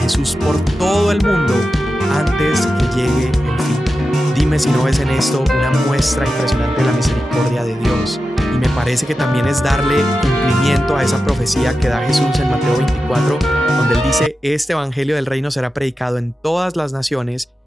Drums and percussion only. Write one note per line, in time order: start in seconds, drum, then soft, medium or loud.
0.02 closed hi-hat medium
0.14 kick loud
0.14 closed hi-hat medium
0.41 open hi-hat medium
0.55 closed hi-hat soft
0.67 kick loud
0.67 snare loud
0.67 closed hi-hat medium
0.94 open hi-hat medium
1.08 closed hi-hat soft
1.20 kick loud
1.20 closed hi-hat medium
1.48 open hi-hat medium
1.62 closed hi-hat soft
1.73 kick loud
1.73 snare loud
1.73 closed hi-hat medium
2.00 open hi-hat medium
2.14 closed hi-hat soft
2.27 kick loud
2.27 closed hi-hat medium
2.53 open hi-hat medium
2.68 closed hi-hat soft
2.80 kick loud
2.80 snare loud
2.80 closed hi-hat medium
3.07 open hi-hat medium
3.22 closed hi-hat soft
3.34 kick loud
3.34 closed hi-hat medium
3.61 open hi-hat medium
3.75 closed hi-hat soft
3.87 kick loud
3.87 snare loud
3.87 closed hi-hat medium
4.13 open hi-hat medium
4.27 closed hi-hat soft
4.40 kick loud
4.40 closed hi-hat medium
4.67 open hi-hat medium
4.81 closed hi-hat soft
4.93 kick loud
4.93 snare loud
4.93 closed hi-hat medium
5.20 open hi-hat medium
5.35 closed hi-hat soft
5.46 kick loud
5.46 closed hi-hat medium
5.74 open hi-hat medium
5.87 closed hi-hat soft
5.99 kick loud
5.99 snare loud
5.99 closed hi-hat medium
6.26 open hi-hat medium
6.40 closed hi-hat soft
6.52 kick loud
6.52 closed hi-hat medium
6.79 open hi-hat medium
6.93 closed hi-hat soft
7.05 kick loud
7.05 snare loud
7.05 closed hi-hat medium
7.33 open hi-hat medium
7.46 closed hi-hat soft
7.85 kick loud
7.85 snare loud
7.85 crash medium
8.38 kick loud
8.38 snare loud
8.65 kick loud
8.65 snare loud
8.65 crash medium
9.18 snare medium
9.32 high tom medium
9.44 mid tom medium
9.58 floor tom medium
9.70 kick loud
9.70 crash medium
9.97 open hi-hat medium
10.11 closed hi-hat soft
10.23 kick loud
10.23 snare loud
10.23 closed hi-hat medium
10.50 open hi-hat medium
10.64 closed hi-hat soft
10.76 kick loud
10.76 closed hi-hat medium
11.03 open hi-hat medium
11.17 closed hi-hat soft
11.29 kick loud
11.29 snare loud
11.29 closed hi-hat medium
11.56 open hi-hat medium
11.70 closed hi-hat soft
11.82 kick loud
11.82 closed hi-hat medium
12.09 open hi-hat medium
12.23 closed hi-hat soft
12.34 kick loud
12.34 snare loud
12.34 closed hi-hat medium
12.61 open hi-hat medium
12.75 closed hi-hat medium
12.88 kick loud
12.88 closed hi-hat medium
13.15 open hi-hat medium
13.29 closed hi-hat soft
13.41 kick loud
13.41 snare loud
13.41 closed hi-hat medium
13.68 open hi-hat medium
13.82 closed hi-hat soft
13.95 kick loud
13.95 closed hi-hat medium
14.21 open hi-hat medium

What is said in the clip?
Jesús por todo el mundo antes que llegue el fin. Dime si no ves en esto una muestra impresionante de la misericordia de Dios. y me parece que también es darle cumplimiento a esa profecía que da Jesús en Mateo 24, donde él dice, este Evangelio del Reino será predicado en todas las naciones